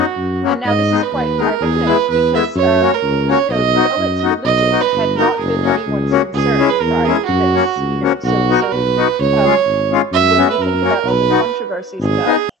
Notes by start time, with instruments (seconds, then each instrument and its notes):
Already playing: fiddle F#4
0.16 tuba F#2
0.43 accordion F#3 A#3 C#4
0.65 tuba G#2, fiddle D#5
0.91 accordion G#3 B3 D#4
1.03 fiddle B4
1.13 tuba D#2, fiddle B4
1.39 accordion G#3 B3 D#4, fiddle A#4
1.61 tuba E2, fiddle G#4
1.87 accordion G#3 B3 E4, fiddle B4
2.10 tuba E2, fiddle B4
2.33 accordion G#3 B3 E4, fiddle E5
2.56 tuba F#2, fiddle C#5
2.81 accordion A#3 C#4 F#4
2.94 fiddle A#4
3.03 tuba C#2
3.28 accordion A#3 C#4 F#4, fiddle C#5
3.49 tuba B1, fiddle D#5
3.75 accordion B3 D#4 F#4
3.97 tuba F#2
4.23 accordion B3 D#4 F#4
4.45 tuba B1, fiddle D#5
4.71 accordion B3 D#4 F#4
4.81 fiddle B4
4.92 tuba G1
5.17 accordion B3 D#4 F#4, fiddle A#4
5.38 tuba F#1, fiddle G#4
5.64 accordion A#3 C#4 F#4
5.87 tuba C#2
6.11 accordion A#3 C#4 F#4
6.34 tuba C#2, fiddle G#4
6.58 accordion G#3 C#4 E4
6.69 fiddle B4
6.80 tuba E2, fiddle A#4
7.05 accordion G#3 C#4 E4, fiddle G#4
7.26 tuba F#2, fiddle F#4
7.54 accordion A#3 C#4 F#4
7.76 tuba C#2
8.02 accordion A#3 C#4 F#4
8.24 tuba B1, fiddle F#4
8.49 accordion B3 D#4 F#4
8.62 fiddle A#4
8.71 tuba B1, fiddle B4
8.97 accordion B3 D#4 F#4
9.19 tuba C#2, fiddle C#5
9.44 accordion G#3 C#4 F4
9.66 tuba G#1
9.92 accordion G#3 C#4 F4
10.12 tuba F#2, fiddle E5
10.37 accordion B3 C#4 F#4
10.50 fiddle B4
10.59 tuba F#2, fiddle A#4
10.83 accordion A#3 C#4 F#4
11.05 tuba B1, fiddle B4
11.29 accordion B3 D#4 F#4
11.99 tuba G#1, fiddle G#4
12.25 accordion B3 D#4 G#4